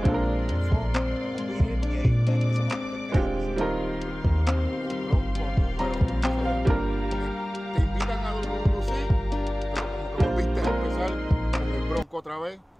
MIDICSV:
0, 0, Header, 1, 6, 480
1, 0, Start_track
1, 0, Tempo, 882353
1, 30, Time_signature, 4, 2, 24, 8
1, 6543, End_track
2, 0, Start_track
2, 0, Title_t, "String section"
2, 0, Program_c, 0, 48
2, 0, Note_on_c, 0, 56, 70
2, 30, Note_on_c, 0, 74, 66
2, 30, Note_on_c, 0, 84, 80
2, 981, Note_off_c, 0, 84, 0
2, 989, Note_on_c, 0, 86, 82
2, 1928, Note_off_c, 0, 56, 0
2, 1931, Note_off_c, 0, 74, 0
2, 1940, Note_off_c, 0, 86, 0
2, 1949, Note_on_c, 0, 67, 73
2, 1949, Note_on_c, 0, 77, 67
2, 1949, Note_on_c, 0, 84, 75
2, 3613, Note_off_c, 0, 84, 0
2, 3631, Note_on_c, 0, 82, 79
2, 5768, Note_off_c, 0, 67, 0
2, 5768, Note_off_c, 0, 77, 0
2, 5769, Note_off_c, 0, 82, 0
2, 5789, Note_on_c, 0, 68, 77
2, 5789, Note_on_c, 0, 75, 67
2, 5789, Note_on_c, 0, 84, 82
2, 6543, Note_off_c, 0, 68, 0
2, 6543, Note_off_c, 0, 75, 0
2, 6543, Note_off_c, 0, 84, 0
2, 6543, End_track
3, 0, Start_track
3, 0, Title_t, "Grand piano"
3, 0, Program_c, 1, 0
3, 0, Control_c, 1, 64, 127
3, 15, Note_on_c, 1, 56, 78
3, 23, Note_on_c, 1, 60, 72
3, 29, Note_on_c, 1, 62, 69
3, 36, Control_c, 1, 64, 0
3, 36, Note_on_c, 1, 65, 71
3, 42, Note_on_c, 1, 69, 69
3, 72, Note_off_c, 1, 69, 0
3, 78, Note_on_c, 1, 70, 83
3, 116, Control_c, 1, 64, 127
3, 770, Note_off_c, 1, 56, 0
3, 774, Note_off_c, 1, 60, 0
3, 777, Note_off_c, 1, 62, 0
3, 781, Note_off_c, 1, 65, 0
3, 802, Note_off_c, 1, 70, 0
3, 1697, Note_on_c, 1, 56, 78
3, 1704, Note_on_c, 1, 60, 75
3, 1711, Note_on_c, 1, 62, 75
3, 1717, Note_on_c, 1, 65, 73
3, 1724, Note_on_c, 1, 67, 88
3, 1891, Note_off_c, 1, 56, 0
3, 1894, Note_off_c, 1, 60, 0
3, 1898, Note_off_c, 1, 62, 0
3, 1901, Note_off_c, 1, 65, 0
3, 1904, Note_off_c, 1, 67, 0
3, 1937, Note_on_c, 1, 55, 77
3, 1944, Note_on_c, 1, 60, 68
3, 1951, Note_on_c, 1, 63, 72
3, 1957, Note_on_c, 1, 65, 70
3, 1959, Control_c, 1, 64, 0
3, 1963, Note_on_c, 1, 70, 85
3, 2040, Control_c, 1, 64, 127
3, 2691, Note_off_c, 1, 55, 0
3, 2695, Note_off_c, 1, 60, 0
3, 2698, Note_off_c, 1, 63, 0
3, 2701, Note_off_c, 1, 65, 0
3, 2704, Note_off_c, 1, 70, 0
3, 3151, Note_on_c, 1, 82, 66
3, 3374, Note_off_c, 1, 82, 0
3, 3390, Note_on_c, 1, 79, 68
3, 3502, Note_off_c, 1, 79, 0
3, 3510, Note_on_c, 1, 77, 71
3, 3618, Note_on_c, 1, 55, 83
3, 3625, Note_on_c, 1, 58, 79
3, 3632, Note_on_c, 1, 62, 77
3, 3637, Control_c, 1, 64, 0
3, 3638, Note_on_c, 1, 65, 79
3, 3645, Note_on_c, 1, 70, 91
3, 3748, Control_c, 1, 64, 127
3, 3849, Note_off_c, 1, 77, 0
3, 4392, Note_off_c, 1, 55, 0
3, 4396, Note_off_c, 1, 58, 0
3, 4399, Note_off_c, 1, 62, 0
3, 4402, Note_off_c, 1, 65, 0
3, 4406, Note_off_c, 1, 70, 0
3, 5537, Note_on_c, 1, 55, 78
3, 5544, Note_on_c, 1, 58, 75
3, 5550, Note_on_c, 1, 62, 77
3, 5557, Note_on_c, 1, 65, 76
3, 5563, Note_on_c, 1, 72, 94
3, 5731, Note_off_c, 1, 55, 0
3, 5734, Note_off_c, 1, 58, 0
3, 5737, Note_off_c, 1, 62, 0
3, 5741, Note_off_c, 1, 65, 0
3, 5744, Note_off_c, 1, 72, 0
3, 5777, Note_on_c, 1, 56, 77
3, 5783, Note_on_c, 1, 60, 76
3, 5791, Note_on_c, 1, 63, 67
3, 5797, Control_c, 1, 64, 0
3, 5798, Note_on_c, 1, 65, 72
3, 5804, Note_on_c, 1, 70, 89
3, 5896, Control_c, 1, 64, 127
3, 6531, Note_off_c, 1, 56, 0
3, 6534, Note_off_c, 1, 60, 0
3, 6538, Note_off_c, 1, 63, 0
3, 6541, Note_off_c, 1, 65, 0
3, 6543, Note_off_c, 1, 70, 0
3, 6543, End_track
4, 0, Start_track
4, 0, Title_t, "Steel-string acoustic guitar"
4, 0, Program_c, 2, 25
4, 0, Note_on_c, 2, 60, 61
4, 0, Note_on_c, 2, 68, 68
4, 30, Note_on_c, 2, 46, 76
4, 33, Note_on_c, 2, 62, 63
4, 508, Note_off_c, 2, 60, 0
4, 510, Note_on_c, 2, 60, 62
4, 751, Note_on_c, 2, 56, 58
4, 984, Note_off_c, 2, 62, 0
4, 991, Note_on_c, 2, 62, 68
4, 1007, Note_off_c, 2, 68, 0
4, 1225, Note_off_c, 2, 56, 0
4, 1231, Note_off_c, 2, 62, 0
4, 1231, Note_on_c, 2, 56, 58
4, 1232, Note_off_c, 2, 60, 0
4, 1234, Note_on_c, 2, 60, 57
4, 1238, Note_on_c, 2, 62, 68
4, 1469, Note_off_c, 2, 60, 0
4, 1471, Note_on_c, 2, 60, 60
4, 1950, Note_off_c, 2, 46, 0
4, 1951, Note_on_c, 2, 51, 75
4, 1952, Note_off_c, 2, 62, 0
4, 1954, Note_on_c, 2, 65, 65
4, 1999, Note_off_c, 2, 56, 0
4, 2430, Note_off_c, 2, 60, 0
4, 2432, Note_on_c, 2, 60, 64
4, 2671, Note_on_c, 2, 55, 62
4, 2909, Note_off_c, 2, 65, 0
4, 2911, Note_on_c, 2, 65, 67
4, 3148, Note_off_c, 2, 60, 0
4, 3149, Note_off_c, 2, 55, 0
4, 3151, Note_on_c, 2, 55, 61
4, 3154, Note_on_c, 2, 60, 62
4, 3156, Note_off_c, 2, 65, 0
4, 3158, Note_on_c, 2, 65, 65
4, 3385, Note_off_c, 2, 60, 0
4, 3391, Note_on_c, 2, 60, 63
4, 3628, Note_off_c, 2, 55, 0
4, 3630, Note_on_c, 2, 55, 80
4, 3679, Note_off_c, 2, 51, 0
4, 3679, Note_off_c, 2, 60, 0
4, 3864, Note_off_c, 2, 55, 0
4, 3871, Note_on_c, 2, 55, 79
4, 3874, Note_on_c, 2, 70, 62
4, 3887, Note_off_c, 2, 65, 0
4, 4350, Note_on_c, 2, 65, 62
4, 4590, Note_on_c, 2, 62, 58
4, 4828, Note_off_c, 2, 70, 0
4, 4831, Note_on_c, 2, 70, 67
4, 5063, Note_off_c, 2, 62, 0
4, 5070, Note_off_c, 2, 65, 0
4, 5070, Note_on_c, 2, 62, 61
4, 5073, Note_on_c, 2, 65, 59
4, 5074, Note_off_c, 2, 70, 0
4, 5076, Note_on_c, 2, 70, 67
4, 5307, Note_off_c, 2, 65, 0
4, 5309, Note_on_c, 2, 65, 63
4, 5789, Note_on_c, 2, 46, 78
4, 5790, Note_off_c, 2, 65, 0
4, 5791, Note_off_c, 2, 55, 0
4, 5792, Note_on_c, 2, 63, 68
4, 5838, Note_off_c, 2, 62, 0
4, 6270, Note_on_c, 2, 60, 60
4, 6286, Note_off_c, 2, 70, 0
4, 6510, Note_on_c, 2, 56, 61
4, 6543, Note_off_c, 2, 46, 0
4, 6543, Note_off_c, 2, 56, 0
4, 6543, Note_off_c, 2, 60, 0
4, 6543, Note_off_c, 2, 63, 0
4, 6543, End_track
5, 0, Start_track
5, 0, Title_t, "808-style bass"
5, 0, Program_c, 3, 38
5, 31, Note_on_c, 3, 34, 99
5, 270, Note_on_c, 3, 41, 97
5, 279, Note_off_c, 3, 34, 0
5, 384, Note_off_c, 3, 41, 0
5, 391, Note_on_c, 3, 34, 99
5, 621, Note_off_c, 3, 34, 0
5, 870, Note_on_c, 3, 34, 98
5, 1101, Note_off_c, 3, 34, 0
5, 1114, Note_on_c, 3, 46, 98
5, 1458, Note_off_c, 3, 46, 0
5, 1711, Note_on_c, 3, 27, 97
5, 2289, Note_off_c, 3, 27, 0
5, 2311, Note_on_c, 3, 39, 98
5, 2541, Note_off_c, 3, 39, 0
5, 2790, Note_on_c, 3, 31, 101
5, 3021, Note_off_c, 3, 31, 0
5, 3032, Note_on_c, 3, 27, 93
5, 3262, Note_off_c, 3, 27, 0
5, 3270, Note_on_c, 3, 34, 99
5, 3616, Note_off_c, 3, 34, 0
5, 3630, Note_on_c, 3, 31, 102
5, 3976, Note_off_c, 3, 31, 0
5, 4231, Note_on_c, 3, 31, 97
5, 4691, Note_off_c, 3, 31, 0
5, 4710, Note_on_c, 3, 31, 95
5, 4941, Note_off_c, 3, 31, 0
5, 4953, Note_on_c, 3, 31, 96
5, 5530, Note_off_c, 3, 31, 0
5, 5551, Note_on_c, 3, 34, 105
5, 6129, Note_off_c, 3, 34, 0
5, 6151, Note_on_c, 3, 34, 91
5, 6543, Note_off_c, 3, 34, 0
5, 6543, End_track
6, 0, Start_track
6, 0, Title_t, "Drums"
6, 30, Note_on_c, 9, 36, 103
6, 30, Note_on_c, 9, 42, 68
6, 84, Note_off_c, 9, 42, 0
6, 85, Note_off_c, 9, 36, 0
6, 266, Note_on_c, 9, 42, 70
6, 321, Note_off_c, 9, 42, 0
6, 391, Note_on_c, 9, 36, 84
6, 445, Note_off_c, 9, 36, 0
6, 512, Note_on_c, 9, 42, 65
6, 519, Note_on_c, 9, 39, 107
6, 567, Note_off_c, 9, 42, 0
6, 573, Note_off_c, 9, 39, 0
6, 750, Note_on_c, 9, 42, 70
6, 805, Note_off_c, 9, 42, 0
6, 870, Note_on_c, 9, 36, 93
6, 924, Note_off_c, 9, 36, 0
6, 995, Note_on_c, 9, 42, 73
6, 1049, Note_off_c, 9, 42, 0
6, 1113, Note_on_c, 9, 36, 90
6, 1167, Note_off_c, 9, 36, 0
6, 1232, Note_on_c, 9, 42, 52
6, 1286, Note_off_c, 9, 42, 0
6, 1311, Note_on_c, 9, 42, 49
6, 1365, Note_off_c, 9, 42, 0
6, 1391, Note_on_c, 9, 42, 48
6, 1445, Note_off_c, 9, 42, 0
6, 1467, Note_on_c, 9, 42, 74
6, 1476, Note_on_c, 9, 39, 104
6, 1521, Note_off_c, 9, 42, 0
6, 1531, Note_off_c, 9, 39, 0
6, 1709, Note_on_c, 9, 42, 60
6, 1710, Note_on_c, 9, 36, 104
6, 1764, Note_off_c, 9, 42, 0
6, 1765, Note_off_c, 9, 36, 0
6, 1948, Note_on_c, 9, 42, 66
6, 2003, Note_off_c, 9, 42, 0
6, 2184, Note_on_c, 9, 42, 68
6, 2239, Note_off_c, 9, 42, 0
6, 2310, Note_on_c, 9, 36, 87
6, 2364, Note_off_c, 9, 36, 0
6, 2431, Note_on_c, 9, 42, 68
6, 2438, Note_on_c, 9, 39, 105
6, 2486, Note_off_c, 9, 42, 0
6, 2492, Note_off_c, 9, 39, 0
6, 2668, Note_on_c, 9, 42, 72
6, 2722, Note_off_c, 9, 42, 0
6, 2789, Note_on_c, 9, 36, 97
6, 2844, Note_off_c, 9, 36, 0
6, 2912, Note_on_c, 9, 42, 72
6, 2966, Note_off_c, 9, 42, 0
6, 3032, Note_on_c, 9, 36, 89
6, 3086, Note_off_c, 9, 36, 0
6, 3149, Note_on_c, 9, 42, 48
6, 3204, Note_off_c, 9, 42, 0
6, 3229, Note_on_c, 9, 42, 52
6, 3269, Note_on_c, 9, 36, 84
6, 3283, Note_off_c, 9, 42, 0
6, 3309, Note_on_c, 9, 42, 49
6, 3323, Note_off_c, 9, 36, 0
6, 3364, Note_off_c, 9, 42, 0
6, 3386, Note_on_c, 9, 42, 71
6, 3395, Note_on_c, 9, 39, 107
6, 3440, Note_off_c, 9, 42, 0
6, 3450, Note_off_c, 9, 39, 0
6, 3629, Note_on_c, 9, 42, 61
6, 3630, Note_on_c, 9, 36, 109
6, 3683, Note_off_c, 9, 42, 0
6, 3684, Note_off_c, 9, 36, 0
6, 3869, Note_on_c, 9, 42, 68
6, 3923, Note_off_c, 9, 42, 0
6, 4105, Note_on_c, 9, 42, 66
6, 4160, Note_off_c, 9, 42, 0
6, 4230, Note_on_c, 9, 36, 83
6, 4285, Note_off_c, 9, 36, 0
6, 4351, Note_on_c, 9, 42, 66
6, 4358, Note_on_c, 9, 39, 109
6, 4406, Note_off_c, 9, 42, 0
6, 4412, Note_off_c, 9, 39, 0
6, 4588, Note_on_c, 9, 42, 72
6, 4642, Note_off_c, 9, 42, 0
6, 4709, Note_on_c, 9, 36, 103
6, 4764, Note_off_c, 9, 36, 0
6, 4833, Note_on_c, 9, 42, 68
6, 4887, Note_off_c, 9, 42, 0
6, 4952, Note_on_c, 9, 36, 94
6, 5006, Note_off_c, 9, 36, 0
6, 5070, Note_on_c, 9, 42, 52
6, 5124, Note_off_c, 9, 42, 0
6, 5150, Note_on_c, 9, 42, 52
6, 5204, Note_off_c, 9, 42, 0
6, 5231, Note_on_c, 9, 42, 49
6, 5285, Note_off_c, 9, 42, 0
6, 5306, Note_on_c, 9, 42, 71
6, 5316, Note_on_c, 9, 39, 101
6, 5361, Note_off_c, 9, 42, 0
6, 5370, Note_off_c, 9, 39, 0
6, 5549, Note_on_c, 9, 42, 61
6, 5550, Note_on_c, 9, 36, 101
6, 5604, Note_off_c, 9, 42, 0
6, 5605, Note_off_c, 9, 36, 0
6, 5789, Note_on_c, 9, 42, 69
6, 5844, Note_off_c, 9, 42, 0
6, 6027, Note_on_c, 9, 42, 67
6, 6081, Note_off_c, 9, 42, 0
6, 6150, Note_on_c, 9, 36, 89
6, 6205, Note_off_c, 9, 36, 0
6, 6272, Note_on_c, 9, 42, 66
6, 6278, Note_on_c, 9, 39, 115
6, 6326, Note_off_c, 9, 42, 0
6, 6333, Note_off_c, 9, 39, 0
6, 6509, Note_on_c, 9, 42, 70
6, 6543, Note_off_c, 9, 42, 0
6, 6543, End_track
0, 0, End_of_file